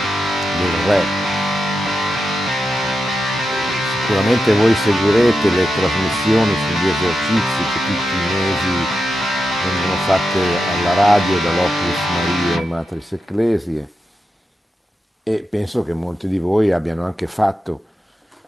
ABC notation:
X:1
M:4/4
L:1/8
Q:1/4=98
K:Cdor
V:1 name="Distorted electric guitar" clef=bass
[G,,D,G,]2 [G,,D,G,] [G,,D,G,] [G,,D,G,]2 [G,,D,G,] [G,,D,G,] | [C,G,C]2 [C,G,C] [C,G,C] [C,G,C]2 [C,G,C] [C,G,C] | [D,A,D]2 [D,A,D] [D,A,D] [D,A,D]2 [D,A,D] [D,A,D] | [C,G,C] [C,G,C] [C,G,C] [C,G,C] [C,G,C] [C,G,C] [C,G,C] [C,G,C] |
[G,,D,G,] [G,,D,G,] [G,,D,G,] [G,,D,G,] [G,,D,G,] [G,,D,G,] [G,,D,G,] [G,,D,G,] | [G,,D,G,] z6 z |]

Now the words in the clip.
del Re. Sicuramente voi seguirete le trasmissioni sugli esercizi che tutti i mesi vengono fatte alla radio dall'Opus Marie Matris Ecclesie e penso che molti di voi abbiano anche fatto